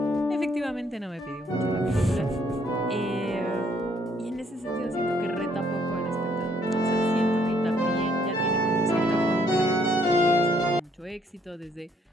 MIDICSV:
0, 0, Header, 1, 6, 480
1, 0, Start_track
1, 0, Tempo, 606061
1, 1188, Time_signature, 3, 2, 24, 8
1, 1188, Tempo, 580271
1, 2148, Tempo, 568182
1, 9020, End_track
2, 0, Start_track
2, 0, Title_t, "Trumpet section"
2, 0, Program_c, 0, 61
2, 936, Note_on_c, 0, 74, 79
2, 1047, Note_off_c, 0, 74, 0
2, 1186, Note_on_c, 0, 78, 88
2, 1525, Note_off_c, 0, 78, 0
2, 1547, Note_on_c, 0, 74, 80
2, 1660, Note_off_c, 0, 74, 0
2, 1661, Note_on_c, 0, 73, 80
2, 2131, Note_on_c, 0, 71, 88
2, 2143, Note_off_c, 0, 73, 0
2, 2591, Note_off_c, 0, 71, 0
2, 2621, Note_on_c, 0, 70, 90
2, 3557, Note_off_c, 0, 70, 0
2, 3815, Note_on_c, 0, 74, 92
2, 3928, Note_off_c, 0, 74, 0
2, 4071, Note_on_c, 0, 77, 92
2, 4408, Note_off_c, 0, 77, 0
2, 4423, Note_on_c, 0, 74, 83
2, 4532, Note_on_c, 0, 72, 93
2, 4541, Note_off_c, 0, 74, 0
2, 5015, Note_on_c, 0, 71, 102
2, 5019, Note_off_c, 0, 72, 0
2, 5496, Note_on_c, 0, 69, 117
2, 5498, Note_off_c, 0, 71, 0
2, 6427, Note_off_c, 0, 69, 0
2, 6454, Note_on_c, 0, 72, 110
2, 6905, Note_off_c, 0, 72, 0
2, 6937, Note_on_c, 0, 81, 117
2, 7382, Note_off_c, 0, 81, 0
2, 7417, Note_on_c, 0, 76, 127
2, 7898, Note_off_c, 0, 76, 0
2, 7901, Note_on_c, 0, 78, 127
2, 8200, Note_off_c, 0, 78, 0
2, 8212, Note_on_c, 0, 78, 127
2, 8366, Note_off_c, 0, 78, 0
2, 8376, Note_on_c, 0, 77, 127
2, 8829, Note_off_c, 0, 77, 0
2, 8848, Note_on_c, 0, 77, 124
2, 9020, Note_off_c, 0, 77, 0
2, 9020, End_track
3, 0, Start_track
3, 0, Title_t, "French horn section"
3, 0, Program_c, 1, 60
3, 0, Note_on_c, 1, 62, 91
3, 673, Note_off_c, 1, 62, 0
3, 934, Note_on_c, 1, 62, 63
3, 1163, Note_on_c, 1, 66, 80
3, 1164, Note_off_c, 1, 62, 0
3, 1511, Note_off_c, 1, 66, 0
3, 1532, Note_on_c, 1, 62, 76
3, 1653, Note_off_c, 1, 62, 0
3, 1655, Note_on_c, 1, 61, 68
3, 2107, Note_off_c, 1, 61, 0
3, 2132, Note_on_c, 1, 59, 73
3, 2591, Note_off_c, 1, 59, 0
3, 2604, Note_on_c, 1, 58, 71
3, 3548, Note_off_c, 1, 58, 0
3, 3820, Note_on_c, 1, 62, 82
3, 4051, Note_off_c, 1, 62, 0
3, 4062, Note_on_c, 1, 65, 83
3, 4403, Note_off_c, 1, 65, 0
3, 4430, Note_on_c, 1, 62, 80
3, 4532, Note_on_c, 1, 60, 79
3, 4544, Note_off_c, 1, 62, 0
3, 5018, Note_on_c, 1, 59, 89
3, 5019, Note_off_c, 1, 60, 0
3, 5494, Note_on_c, 1, 57, 98
3, 5500, Note_off_c, 1, 59, 0
3, 6426, Note_off_c, 1, 57, 0
3, 6457, Note_on_c, 1, 60, 99
3, 6906, Note_off_c, 1, 60, 0
3, 6942, Note_on_c, 1, 69, 109
3, 7384, Note_off_c, 1, 69, 0
3, 7411, Note_on_c, 1, 64, 119
3, 7861, Note_off_c, 1, 64, 0
3, 7902, Note_on_c, 1, 66, 110
3, 8200, Note_off_c, 1, 66, 0
3, 8227, Note_on_c, 1, 66, 104
3, 8374, Note_off_c, 1, 66, 0
3, 8382, Note_on_c, 1, 65, 118
3, 8832, Note_off_c, 1, 65, 0
3, 8860, Note_on_c, 1, 65, 113
3, 9020, Note_off_c, 1, 65, 0
3, 9020, End_track
4, 0, Start_track
4, 0, Title_t, "Trombone section"
4, 0, Program_c, 2, 61
4, 1173, Note_on_c, 2, 54, 84
4, 1517, Note_off_c, 2, 54, 0
4, 1541, Note_on_c, 2, 50, 76
4, 1598, Note_off_c, 2, 50, 0
4, 1660, Note_on_c, 2, 49, 64
4, 2109, Note_off_c, 2, 49, 0
4, 2145, Note_on_c, 2, 47, 79
4, 2597, Note_off_c, 2, 47, 0
4, 2635, Note_on_c, 2, 46, 79
4, 3564, Note_off_c, 2, 46, 0
4, 3829, Note_on_c, 2, 50, 84
4, 3939, Note_off_c, 2, 50, 0
4, 4057, Note_on_c, 2, 53, 75
4, 4059, Note_on_c, 2, 48, 73
4, 4512, Note_off_c, 2, 53, 0
4, 4513, Note_off_c, 2, 48, 0
4, 4547, Note_on_c, 2, 53, 77
4, 4550, Note_on_c, 2, 48, 79
4, 5468, Note_off_c, 2, 53, 0
4, 5469, Note_off_c, 2, 48, 0
4, 5495, Note_on_c, 2, 53, 85
4, 5499, Note_on_c, 2, 48, 85
4, 6427, Note_off_c, 2, 53, 0
4, 6429, Note_off_c, 2, 48, 0
4, 6462, Note_on_c, 2, 53, 88
4, 6465, Note_on_c, 2, 48, 86
4, 6909, Note_off_c, 2, 53, 0
4, 6911, Note_off_c, 2, 48, 0
4, 6943, Note_on_c, 2, 49, 87
4, 6944, Note_on_c, 2, 54, 90
4, 7406, Note_off_c, 2, 49, 0
4, 7408, Note_off_c, 2, 54, 0
4, 7416, Note_on_c, 2, 49, 95
4, 7418, Note_on_c, 2, 54, 97
4, 7864, Note_off_c, 2, 49, 0
4, 7865, Note_off_c, 2, 54, 0
4, 7904, Note_on_c, 2, 49, 93
4, 7908, Note_on_c, 2, 54, 100
4, 8351, Note_off_c, 2, 49, 0
4, 8353, Note_off_c, 2, 54, 0
4, 8389, Note_on_c, 2, 50, 96
4, 8391, Note_on_c, 2, 53, 91
4, 8864, Note_off_c, 2, 50, 0
4, 8865, Note_off_c, 2, 53, 0
4, 8874, Note_on_c, 2, 50, 103
4, 8875, Note_on_c, 2, 53, 105
4, 9020, Note_off_c, 2, 50, 0
4, 9020, Note_off_c, 2, 53, 0
4, 9020, End_track
5, 0, Start_track
5, 0, Title_t, "Tuba"
5, 0, Program_c, 3, 58
5, 0, Note_on_c, 3, 38, 74
5, 147, Note_off_c, 3, 38, 0
5, 1189, Note_on_c, 3, 42, 92
5, 1526, Note_off_c, 3, 42, 0
5, 1551, Note_on_c, 3, 38, 70
5, 1663, Note_off_c, 3, 38, 0
5, 1667, Note_on_c, 3, 37, 69
5, 2112, Note_off_c, 3, 37, 0
5, 2150, Note_on_c, 3, 35, 74
5, 2600, Note_off_c, 3, 35, 0
5, 2634, Note_on_c, 3, 34, 78
5, 3563, Note_off_c, 3, 34, 0
5, 3831, Note_on_c, 3, 38, 79
5, 4057, Note_off_c, 3, 38, 0
5, 4072, Note_on_c, 3, 29, 76
5, 6908, Note_off_c, 3, 29, 0
5, 6951, Note_on_c, 3, 33, 100
5, 8352, Note_off_c, 3, 33, 0
5, 8387, Note_on_c, 3, 34, 98
5, 9020, Note_off_c, 3, 34, 0
5, 9020, End_track
6, 0, Start_track
6, 0, Title_t, "Tam-tam"
6, 1190, Note_on_c, 9, 52, 60
6, 1273, Note_off_c, 9, 52, 0
6, 9020, End_track
0, 0, End_of_file